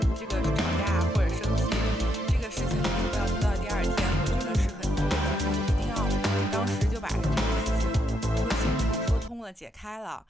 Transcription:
Already playing: A3 E4 C5
0.02 A1 D5, kick, closed hi-hat
0.16 closed hi-hat
0.30 A1, closed hi-hat
0.44 A1, closed hi-hat, mid tom
0.59 E2, snare, closed hi-hat
0.73 closed hi-hat
0.87 E2, closed hi-hat
1.01 closed hi-hat
1.15 A1, kick, closed hi-hat
1.29 closed hi-hat
1.43 A1, closed hi-hat
1.58 closed hi-hat
1.72 A1, snare, closed hi-hat
1.86 closed hi-hat
2.00 A1, closed hi-hat
2.14 closed hi-hat
2.28 F1 F4 F5, kick, closed hi-hat, cabasa
2.43 closed hi-hat, cabasa
2.57 F1, closed hi-hat, cabasa
2.71 F1, closed hi-hat, mid tom, cabasa
2.85 F1, snare, clap, closed hi-hat, cabasa
2.99 closed hi-hat, cabasa
3.13 F1, closed hi-hat, cabasa
3.27 closed hi-hat, cabasa
3.42 F1, kick, closed hi-hat, cabasa
3.56 closed hi-hat, cabasa
3.70 F1, closed hi-hat, cabasa
3.84 closed hi-hat, cabasa
3.98 F1, snare, clap, closed hi-hat, cabasa
4.12 closed hi-hat, mid tom, cabasa
4.26 F1, closed hi-hat, cabasa
4.41 closed hi-hat, cabasa
4.55 G1 G3 D4 B4 G5, kick, closed hi-hat, cabasa
4.69 closed hi-hat, cabasa
4.83 G1, closed hi-hat, cabasa
4.97 G1, closed hi-hat, mid tom, cabasa
5.11 D2, snare, clap, closed hi-hat, cabasa
5.26 closed hi-hat, cabasa
5.40 D2, closed hi-hat, cabasa
5.54 closed hi-hat, cabasa
5.68 G1, kick, closed hi-hat, cabasa
5.82 closed hi-hat, cabasa
5.96 G1, closed hi-hat, cabasa
6.10 closed hi-hat, cabasa
6.25 G2, snare, clap, closed hi-hat, cabasa
6.39 closed hi-hat, cabasa
6.53 G2, closed hi-hat, cabasa
6.67 closed hi-hat, cabasa
6.81 A1 A3 E4 C5 E5, kick, closed hi-hat, cabasa
6.95 closed hi-hat, cabasa
7.09 A1, closed hi-hat, cabasa
7.24 A1, closed hi-hat, mid tom, cabasa
7.38 A1, snare, clap, closed hi-hat, cabasa
7.52 closed hi-hat, cabasa
7.66 A1, closed hi-hat, cabasa
7.80 closed hi-hat, cabasa
7.94 A1, kick, closed hi-hat, cabasa
8.09 closed hi-hat, cabasa
8.23 A1, closed hi-hat, cabasa
8.37 closed hi-hat, cabasa
8.51 A1, snare, clap, closed hi-hat, cabasa
8.65 closed hi-hat, mid tom, cabasa
8.79 A1, closed hi-hat, cabasa
8.93 closed hi-hat, cabasa
9.08 A1, kick, closed hi-hat, cabasa
9.22 closed hi-hat, cabasa

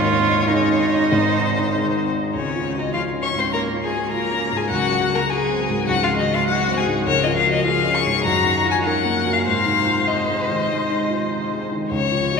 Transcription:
Already playing: G#1 G#2 F4 C#5 D#5
0.48 C#4 D#4 G#4
1.12 G#1 G#2 C5
1.74 C4 D#4 G#4
2.33 C#2 C#3 C#4 C#5
2.55 F4
2.75 D#3 F#4
2.79 D#4 D#5
2.93 F3 F4 F5
3.14 C#4
3.23 C#4 C#5 C#6
3.35 G#2 C4 C5
3.40 C6
3.53 A#3 C#4 A#4 A#5
3.73 F4
3.83 G#3 G#4 G#5
3.93 F#4
4.12 A#3 F4 A#4 A#5
4.32 C#4
4.52 G#2 G#3
4.56 G#4 G#5
4.70 C#2 F#3 F#4 F#5
4.90 F#4
5.10 A#3 G#4
5.14 A#4 A#5
5.28 G#3 F#4 G#4 G#5
5.49 C4
5.69 G#2
5.87 C#2 F#3 F#4 F#5
6.02 F3 F4 F5
6.09 F#4
6.17 D#3 D#4 D#5
6.29 F3 G#4
6.34 F4 F5
6.47 F#3 F#4 F#5
6.67 C4
6.77 G#3 G#4 G#5
6.86 G#2
7.06 C#2 F3 A#4 C#5
7.24 F4 D#5
7.37 F5
7.46 F#4
7.52 D#5
7.65 F4 G#4 F5
7.85 C#4
7.95 C#6
8.06 G#2
8.25 F#2 D#3 F#4 A#5
8.44 D#4
8.65 F4
8.71 G#5
8.85 C#3 D#4 A#4 F#5
9.05 A#3
9.25 F#3
9.33 F5
9.46 G#2 C3 C5 F5
9.66 D#4
9.86 F4
10.06 D#4 D#5
10.28 G#3
10.49 D#3
10.70 G#3
10.90 D#4
11.10 F4
11.30 D#4
11.51 G#3
11.72 D#3
11.91 C#2 F3 C#5
12.11 F4
12.31 F#4

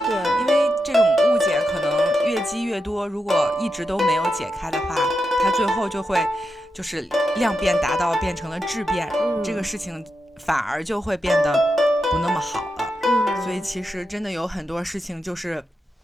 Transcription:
Already playing: A2
0.04 A4
0.11 A4
0.25 B4
0.48 D5
0.94 E5
1.18 D5
1.40 D5
1.48 D5
1.53 D5
1.61 D5
1.69 D5
1.77 D5
1.83 D5
1.91 D5
1.98 D5
2.06 D5
2.14 D5
2.20 D5
2.37 G4
3.29 D3 D5
3.99 B4
4.25 A4
4.73 G4
4.96 B4
5.04 B4
5.10 B4
5.18 B4
5.24 B4
5.31 B4
5.40 B4
5.47 B4
5.53 B4
5.68 A4
6.15 A4
7.11 D3 D5
7.20 D5
7.28 D5
7.35 D5
7.43 D5
7.50 D5
7.59 D5
7.65 D5
7.73 D5
7.88 B4
8.13 A4
8.62 G4
8.88 A4
9.10 D3 D5
11.26 D3 D5
11.54 E5
11.78 D5
12.04 B4
12.28 A4
12.54 G4
12.79 A4
13.03 B4
13.27 G3 G4

